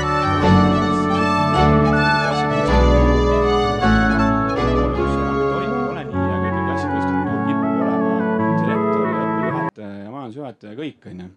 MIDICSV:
0, 0, Header, 1, 11, 480
1, 0, Start_track
1, 0, Key_signature, 3, "minor"
1, 0, Tempo, 376884
1, 537, Time_signature, 3, 2, 24, 8
1, 5331, Tempo, 386100
1, 8211, Tempo, 375000
1, 12290, End_track
2, 0, Start_track
2, 0, Title_t, "Flute"
2, 0, Program_c, 0, 73
2, 41, Note_on_c, 0, 88, 62
2, 522, Note_off_c, 0, 88, 0
2, 535, Note_on_c, 0, 86, 79
2, 2454, Note_on_c, 0, 90, 67
2, 2474, Note_off_c, 0, 86, 0
2, 2938, Note_on_c, 0, 81, 59
2, 2957, Note_off_c, 0, 90, 0
2, 3408, Note_off_c, 0, 81, 0
2, 3415, Note_on_c, 0, 83, 71
2, 4385, Note_on_c, 0, 86, 59
2, 4404, Note_off_c, 0, 83, 0
2, 4858, Note_off_c, 0, 86, 0
2, 4864, Note_on_c, 0, 90, 62
2, 5338, Note_on_c, 0, 88, 53
2, 5356, Note_off_c, 0, 90, 0
2, 5810, Note_off_c, 0, 88, 0
2, 5823, Note_on_c, 0, 86, 41
2, 6288, Note_off_c, 0, 86, 0
2, 6316, Note_on_c, 0, 85, 46
2, 7490, Note_off_c, 0, 85, 0
2, 7753, Note_on_c, 0, 81, 42
2, 8203, Note_on_c, 0, 80, 41
2, 8222, Note_off_c, 0, 81, 0
2, 9161, Note_on_c, 0, 78, 47
2, 9180, Note_off_c, 0, 80, 0
2, 9422, Note_on_c, 0, 81, 44
2, 9441, Note_off_c, 0, 78, 0
2, 10605, Note_off_c, 0, 81, 0
2, 10612, Note_on_c, 0, 81, 44
2, 11093, Note_on_c, 0, 83, 46
2, 11112, Note_off_c, 0, 81, 0
2, 11575, Note_on_c, 0, 81, 42
2, 11594, Note_off_c, 0, 83, 0
2, 12055, Note_off_c, 0, 81, 0
2, 12062, Note_on_c, 0, 81, 48
2, 12290, Note_off_c, 0, 81, 0
2, 12290, End_track
3, 0, Start_track
3, 0, Title_t, "Violin section"
3, 0, Program_c, 1, 48
3, 58, Note_on_c, 1, 81, 78
3, 293, Note_off_c, 1, 81, 0
3, 309, Note_on_c, 1, 79, 75
3, 544, Note_off_c, 1, 79, 0
3, 551, Note_on_c, 1, 78, 77
3, 906, Note_off_c, 1, 78, 0
3, 933, Note_on_c, 1, 76, 71
3, 1027, Note_on_c, 1, 78, 75
3, 1033, Note_off_c, 1, 76, 0
3, 1129, Note_off_c, 1, 78, 0
3, 1397, Note_on_c, 1, 79, 74
3, 1501, Note_on_c, 1, 81, 86
3, 1505, Note_off_c, 1, 79, 0
3, 1972, Note_on_c, 1, 78, 82
3, 1978, Note_off_c, 1, 81, 0
3, 2074, Note_off_c, 1, 78, 0
3, 2360, Note_on_c, 1, 80, 69
3, 2403, Note_off_c, 1, 80, 0
3, 2463, Note_on_c, 1, 81, 81
3, 2812, Note_off_c, 1, 81, 0
3, 2841, Note_on_c, 1, 80, 78
3, 2947, Note_off_c, 1, 80, 0
3, 2959, Note_on_c, 1, 78, 83
3, 3050, Note_off_c, 1, 78, 0
3, 3192, Note_on_c, 1, 76, 72
3, 3418, Note_off_c, 1, 76, 0
3, 3425, Note_on_c, 1, 74, 75
3, 3772, Note_off_c, 1, 74, 0
3, 3802, Note_on_c, 1, 73, 62
3, 3907, Note_off_c, 1, 73, 0
3, 3909, Note_on_c, 1, 74, 74
3, 4260, Note_off_c, 1, 74, 0
3, 4266, Note_on_c, 1, 76, 69
3, 4380, Note_off_c, 1, 76, 0
3, 4383, Note_on_c, 1, 78, 76
3, 4843, Note_off_c, 1, 78, 0
3, 4858, Note_on_c, 1, 78, 67
3, 5207, Note_off_c, 1, 78, 0
3, 5222, Note_on_c, 1, 80, 59
3, 5268, Note_off_c, 1, 80, 0
3, 5335, Note_on_c, 1, 81, 63
3, 5435, Note_off_c, 1, 81, 0
3, 5704, Note_on_c, 1, 80, 56
3, 5749, Note_off_c, 1, 80, 0
3, 5798, Note_on_c, 1, 78, 59
3, 5920, Note_off_c, 1, 78, 0
3, 5931, Note_on_c, 1, 76, 46
3, 5979, Note_off_c, 1, 76, 0
3, 6033, Note_on_c, 1, 74, 49
3, 6132, Note_off_c, 1, 74, 0
3, 6278, Note_on_c, 1, 73, 52
3, 7471, Note_off_c, 1, 73, 0
3, 12290, End_track
4, 0, Start_track
4, 0, Title_t, "Oboe"
4, 0, Program_c, 2, 68
4, 0, Note_on_c, 2, 74, 60
4, 1927, Note_off_c, 2, 74, 0
4, 1994, Note_on_c, 2, 74, 60
4, 4810, Note_off_c, 2, 74, 0
4, 4852, Note_on_c, 2, 73, 49
4, 5299, Note_off_c, 2, 73, 0
4, 5345, Note_on_c, 2, 73, 41
4, 5806, Note_on_c, 2, 74, 40
4, 5825, Note_off_c, 2, 73, 0
4, 6047, Note_off_c, 2, 74, 0
4, 6058, Note_on_c, 2, 74, 38
4, 6165, Note_off_c, 2, 74, 0
4, 6298, Note_on_c, 2, 77, 38
4, 7481, Note_off_c, 2, 77, 0
4, 7739, Note_on_c, 2, 73, 41
4, 8699, Note_on_c, 2, 71, 39
4, 8718, Note_off_c, 2, 73, 0
4, 9162, Note_off_c, 2, 71, 0
4, 9170, Note_on_c, 2, 73, 39
4, 9657, Note_on_c, 2, 76, 45
4, 9676, Note_off_c, 2, 73, 0
4, 9896, Note_on_c, 2, 74, 46
4, 9915, Note_off_c, 2, 76, 0
4, 10142, Note_on_c, 2, 73, 45
4, 10161, Note_off_c, 2, 74, 0
4, 10385, Note_on_c, 2, 71, 44
4, 10404, Note_off_c, 2, 73, 0
4, 10613, Note_off_c, 2, 71, 0
4, 10621, Note_on_c, 2, 73, 45
4, 11094, Note_on_c, 2, 76, 43
4, 11113, Note_off_c, 2, 73, 0
4, 11562, Note_off_c, 2, 76, 0
4, 11570, Note_on_c, 2, 76, 45
4, 12052, Note_on_c, 2, 73, 43
4, 12071, Note_off_c, 2, 76, 0
4, 12290, Note_off_c, 2, 73, 0
4, 12290, End_track
5, 0, Start_track
5, 0, Title_t, "Violin section"
5, 0, Program_c, 3, 48
5, 536, Note_on_c, 3, 66, 60
5, 536, Note_on_c, 3, 69, 64
5, 761, Note_off_c, 3, 66, 0
5, 761, Note_off_c, 3, 69, 0
5, 1978, Note_on_c, 3, 69, 61
5, 1979, Note_on_c, 3, 66, 62
5, 2199, Note_off_c, 3, 69, 0
5, 2200, Note_off_c, 3, 66, 0
5, 3409, Note_on_c, 3, 68, 61
5, 3412, Note_on_c, 3, 71, 57
5, 3634, Note_off_c, 3, 68, 0
5, 3636, Note_off_c, 3, 71, 0
5, 4848, Note_on_c, 3, 73, 53
5, 4852, Note_on_c, 3, 66, 49
5, 5072, Note_off_c, 3, 73, 0
5, 5074, Note_off_c, 3, 66, 0
5, 5798, Note_on_c, 3, 68, 45
5, 5800, Note_on_c, 3, 71, 45
5, 6026, Note_off_c, 3, 68, 0
5, 6027, Note_off_c, 3, 71, 0
5, 6278, Note_on_c, 3, 68, 39
5, 6282, Note_off_c, 3, 68, 0
5, 6282, Note_on_c, 3, 68, 39
5, 6511, Note_off_c, 3, 68, 0
5, 12290, End_track
6, 0, Start_track
6, 0, Title_t, "Clarinet"
6, 0, Program_c, 4, 71
6, 0, Note_on_c, 4, 66, 53
6, 552, Note_on_c, 4, 69, 62
6, 572, Note_off_c, 4, 66, 0
6, 3421, Note_off_c, 4, 69, 0
6, 3431, Note_on_c, 4, 68, 58
6, 4645, Note_off_c, 4, 68, 0
6, 4861, Note_on_c, 4, 69, 52
6, 5303, Note_off_c, 4, 69, 0
6, 5331, Note_on_c, 4, 69, 42
6, 5812, Note_on_c, 4, 68, 40
6, 5830, Note_off_c, 4, 69, 0
6, 6289, Note_off_c, 4, 68, 0
6, 6297, Note_on_c, 4, 68, 40
6, 7480, Note_off_c, 4, 68, 0
6, 7746, Note_on_c, 4, 61, 57
6, 7904, Note_off_c, 4, 61, 0
6, 8125, Note_on_c, 4, 66, 48
6, 8219, Note_off_c, 4, 66, 0
6, 8227, Note_on_c, 4, 64, 58
6, 8574, Note_off_c, 4, 64, 0
6, 8601, Note_on_c, 4, 62, 52
6, 8718, Note_on_c, 4, 61, 56
6, 8737, Note_off_c, 4, 62, 0
6, 9097, Note_on_c, 4, 62, 48
6, 9116, Note_off_c, 4, 61, 0
6, 9203, Note_on_c, 4, 61, 59
6, 9222, Note_off_c, 4, 62, 0
6, 10394, Note_off_c, 4, 61, 0
6, 10623, Note_on_c, 4, 64, 61
6, 10784, Note_off_c, 4, 64, 0
6, 10993, Note_on_c, 4, 69, 50
6, 11095, Note_on_c, 4, 68, 65
6, 11115, Note_off_c, 4, 69, 0
6, 11463, Note_on_c, 4, 66, 56
6, 11483, Note_off_c, 4, 68, 0
6, 11572, Note_on_c, 4, 64, 62
6, 11591, Note_off_c, 4, 66, 0
6, 11934, Note_off_c, 4, 64, 0
6, 11950, Note_on_c, 4, 66, 54
6, 12000, Note_off_c, 4, 66, 0
6, 12056, Note_on_c, 4, 64, 70
6, 12290, Note_off_c, 4, 64, 0
6, 12290, End_track
7, 0, Start_track
7, 0, Title_t, "Harp"
7, 0, Program_c, 5, 46
7, 0, Note_on_c, 5, 50, 52
7, 0, Note_on_c, 5, 62, 41
7, 0, Note_on_c, 5, 66, 42
7, 0, Note_on_c, 5, 69, 44
7, 0, Note_on_c, 5, 74, 42
7, 307, Note_on_c, 5, 42, 55
7, 350, Note_off_c, 5, 62, 0
7, 365, Note_on_c, 5, 62, 46
7, 407, Note_off_c, 5, 66, 0
7, 423, Note_on_c, 5, 66, 45
7, 441, Note_off_c, 5, 50, 0
7, 464, Note_off_c, 5, 69, 0
7, 480, Note_on_c, 5, 69, 45
7, 552, Note_off_c, 5, 74, 0
7, 1746, Note_on_c, 5, 50, 59
7, 1789, Note_off_c, 5, 62, 0
7, 1804, Note_on_c, 5, 62, 48
7, 1846, Note_off_c, 5, 66, 0
7, 1861, Note_on_c, 5, 66, 49
7, 1880, Note_off_c, 5, 42, 0
7, 1903, Note_off_c, 5, 69, 0
7, 1918, Note_on_c, 5, 69, 50
7, 3182, Note_on_c, 5, 47, 54
7, 3225, Note_off_c, 5, 62, 0
7, 3240, Note_on_c, 5, 62, 48
7, 3297, Note_on_c, 5, 68, 45
7, 3318, Note_off_c, 5, 50, 0
7, 3375, Note_off_c, 5, 66, 0
7, 3404, Note_off_c, 5, 69, 0
7, 4620, Note_on_c, 5, 45, 51
7, 4676, Note_on_c, 5, 61, 41
7, 4735, Note_on_c, 5, 66, 42
7, 4755, Note_off_c, 5, 47, 0
7, 4784, Note_off_c, 5, 62, 0
7, 4793, Note_on_c, 5, 69, 42
7, 4813, Note_off_c, 5, 68, 0
7, 5581, Note_on_c, 5, 47, 36
7, 5637, Note_on_c, 5, 56, 33
7, 5692, Note_on_c, 5, 68, 34
7, 5713, Note_off_c, 5, 45, 0
7, 5741, Note_off_c, 5, 61, 0
7, 5769, Note_off_c, 5, 66, 0
7, 5797, Note_off_c, 5, 69, 0
7, 6068, Note_on_c, 5, 49, 35
7, 6111, Note_off_c, 5, 56, 0
7, 6126, Note_on_c, 5, 56, 31
7, 6178, Note_on_c, 5, 65, 30
7, 6196, Note_off_c, 5, 47, 0
7, 6222, Note_off_c, 5, 68, 0
7, 6237, Note_on_c, 5, 68, 31
7, 7649, Note_off_c, 5, 49, 0
7, 7678, Note_off_c, 5, 56, 0
7, 7704, Note_off_c, 5, 65, 0
7, 7734, Note_off_c, 5, 68, 0
7, 7734, Note_on_c, 5, 42, 48
7, 7857, Note_on_c, 5, 49, 30
7, 7976, Note_on_c, 5, 57, 33
7, 8091, Note_on_c, 5, 61, 34
7, 8213, Note_on_c, 5, 66, 36
7, 8329, Note_on_c, 5, 69, 38
7, 8449, Note_on_c, 5, 73, 38
7, 8573, Note_on_c, 5, 78, 38
7, 8681, Note_off_c, 5, 73, 0
7, 8696, Note_on_c, 5, 73, 39
7, 8802, Note_off_c, 5, 69, 0
7, 8817, Note_on_c, 5, 69, 38
7, 8915, Note_off_c, 5, 66, 0
7, 8931, Note_on_c, 5, 66, 37
7, 9037, Note_off_c, 5, 61, 0
7, 9052, Note_on_c, 5, 61, 35
7, 9175, Note_on_c, 5, 45, 44
7, 9193, Note_off_c, 5, 42, 0
7, 9195, Note_off_c, 5, 49, 0
7, 9301, Note_on_c, 5, 54, 33
7, 9404, Note_off_c, 5, 57, 0
7, 9419, Note_on_c, 5, 57, 32
7, 9528, Note_off_c, 5, 61, 0
7, 9544, Note_on_c, 5, 61, 34
7, 9646, Note_off_c, 5, 66, 0
7, 9662, Note_on_c, 5, 66, 37
7, 9769, Note_off_c, 5, 69, 0
7, 9784, Note_on_c, 5, 69, 40
7, 9880, Note_off_c, 5, 73, 0
7, 9895, Note_on_c, 5, 73, 37
7, 10001, Note_off_c, 5, 78, 0
7, 10016, Note_on_c, 5, 78, 41
7, 10120, Note_off_c, 5, 73, 0
7, 10136, Note_on_c, 5, 73, 41
7, 10242, Note_off_c, 5, 69, 0
7, 10258, Note_on_c, 5, 69, 38
7, 10355, Note_off_c, 5, 66, 0
7, 10370, Note_on_c, 5, 66, 36
7, 10480, Note_off_c, 5, 61, 0
7, 10496, Note_on_c, 5, 61, 36
7, 10595, Note_off_c, 5, 45, 0
7, 10610, Note_on_c, 5, 45, 49
7, 10635, Note_off_c, 5, 66, 0
7, 10639, Note_off_c, 5, 78, 0
7, 10642, Note_off_c, 5, 54, 0
7, 10733, Note_on_c, 5, 52, 37
7, 10830, Note_off_c, 5, 57, 0
7, 10846, Note_on_c, 5, 57, 37
7, 10956, Note_off_c, 5, 61, 0
7, 10971, Note_on_c, 5, 61, 37
7, 11085, Note_on_c, 5, 64, 39
7, 11187, Note_off_c, 5, 69, 0
7, 11203, Note_on_c, 5, 69, 38
7, 11311, Note_off_c, 5, 73, 0
7, 11327, Note_on_c, 5, 73, 39
7, 11450, Note_on_c, 5, 76, 44
7, 11554, Note_off_c, 5, 73, 0
7, 11569, Note_on_c, 5, 73, 42
7, 11672, Note_off_c, 5, 69, 0
7, 11687, Note_on_c, 5, 69, 39
7, 11793, Note_off_c, 5, 64, 0
7, 11808, Note_on_c, 5, 64, 38
7, 11913, Note_off_c, 5, 61, 0
7, 11928, Note_on_c, 5, 61, 41
7, 12038, Note_on_c, 5, 49, 50
7, 12070, Note_off_c, 5, 45, 0
7, 12071, Note_off_c, 5, 52, 0
7, 12144, Note_off_c, 5, 57, 0
7, 12159, Note_on_c, 5, 57, 36
7, 12267, Note_off_c, 5, 61, 0
7, 12290, Note_off_c, 5, 49, 0
7, 12290, Note_off_c, 5, 57, 0
7, 12290, Note_off_c, 5, 64, 0
7, 12290, Note_off_c, 5, 69, 0
7, 12290, Note_off_c, 5, 73, 0
7, 12290, Note_off_c, 5, 76, 0
7, 12290, End_track
8, 0, Start_track
8, 0, Title_t, "Viola section"
8, 0, Program_c, 6, 48
8, 542, Note_on_c, 6, 62, 61
8, 544, Note_on_c, 6, 57, 62
8, 765, Note_off_c, 6, 57, 0
8, 765, Note_off_c, 6, 62, 0
8, 1988, Note_on_c, 6, 57, 60
8, 1993, Note_on_c, 6, 62, 61
8, 2205, Note_off_c, 6, 57, 0
8, 2207, Note_off_c, 6, 62, 0
8, 3430, Note_on_c, 6, 62, 59
8, 3431, Note_on_c, 6, 56, 60
8, 3645, Note_off_c, 6, 56, 0
8, 3645, Note_off_c, 6, 62, 0
8, 4864, Note_on_c, 6, 57, 52
8, 4864, Note_on_c, 6, 61, 53
8, 5081, Note_off_c, 6, 57, 0
8, 5081, Note_off_c, 6, 61, 0
8, 5812, Note_on_c, 6, 56, 35
8, 5812, Note_on_c, 6, 62, 37
8, 6033, Note_off_c, 6, 56, 0
8, 6033, Note_off_c, 6, 62, 0
8, 6294, Note_on_c, 6, 65, 39
8, 6297, Note_on_c, 6, 56, 42
8, 6518, Note_off_c, 6, 65, 0
8, 6519, Note_off_c, 6, 56, 0
8, 12290, End_track
9, 0, Start_track
9, 0, Title_t, "French horn section"
9, 0, Program_c, 7, 60
9, 0, Note_on_c, 7, 54, 58
9, 0, Note_on_c, 7, 62, 63
9, 480, Note_off_c, 7, 54, 0
9, 539, Note_on_c, 7, 57, 71
9, 1921, Note_off_c, 7, 62, 0
9, 1983, Note_on_c, 7, 62, 70
9, 3363, Note_off_c, 7, 57, 0
9, 3433, Note_on_c, 7, 56, 65
9, 4805, Note_off_c, 7, 62, 0
9, 4811, Note_off_c, 7, 56, 0
9, 4859, Note_on_c, 7, 57, 60
9, 4865, Note_on_c, 7, 61, 56
9, 5761, Note_off_c, 7, 57, 0
9, 5764, Note_off_c, 7, 61, 0
9, 5803, Note_on_c, 7, 62, 46
9, 5808, Note_on_c, 7, 56, 52
9, 6254, Note_off_c, 7, 62, 0
9, 6284, Note_on_c, 7, 65, 40
9, 6677, Note_off_c, 7, 56, 0
9, 6693, Note_off_c, 7, 65, 0
9, 6768, Note_on_c, 7, 56, 38
9, 6933, Note_off_c, 7, 56, 0
9, 7132, Note_on_c, 7, 57, 37
9, 7188, Note_off_c, 7, 57, 0
9, 7227, Note_on_c, 7, 59, 43
9, 7398, Note_off_c, 7, 59, 0
9, 7611, Note_on_c, 7, 57, 29
9, 7726, Note_on_c, 7, 54, 45
9, 7734, Note_off_c, 7, 57, 0
9, 9118, Note_off_c, 7, 54, 0
9, 9172, Note_on_c, 7, 57, 54
9, 12002, Note_off_c, 7, 57, 0
9, 12057, Note_on_c, 7, 49, 53
9, 12290, Note_off_c, 7, 49, 0
9, 12290, End_track
10, 0, Start_track
10, 0, Title_t, "Cello section"
10, 0, Program_c, 8, 48
10, 538, Note_on_c, 8, 42, 60
10, 939, Note_off_c, 8, 42, 0
10, 1979, Note_on_c, 8, 50, 60
10, 2376, Note_off_c, 8, 50, 0
10, 3412, Note_on_c, 8, 47, 65
10, 3812, Note_off_c, 8, 47, 0
10, 4855, Note_on_c, 8, 45, 56
10, 5253, Note_off_c, 8, 45, 0
10, 5812, Note_on_c, 8, 47, 50
10, 6211, Note_off_c, 8, 47, 0
10, 6294, Note_on_c, 8, 49, 40
10, 6696, Note_off_c, 8, 49, 0
10, 12290, End_track
11, 0, Start_track
11, 0, Title_t, "Double bass section"
11, 0, Program_c, 10, 48
11, 538, Note_on_c, 10, 30, 67
11, 939, Note_off_c, 10, 30, 0
11, 1972, Note_on_c, 10, 38, 64
11, 2373, Note_off_c, 10, 38, 0
11, 3411, Note_on_c, 10, 35, 63
11, 3812, Note_off_c, 10, 35, 0
11, 4857, Note_on_c, 10, 33, 59
11, 5254, Note_off_c, 10, 33, 0
11, 5804, Note_on_c, 10, 35, 47
11, 6207, Note_off_c, 10, 35, 0
11, 6290, Note_on_c, 10, 37, 47
11, 6694, Note_off_c, 10, 37, 0
11, 12290, End_track
0, 0, End_of_file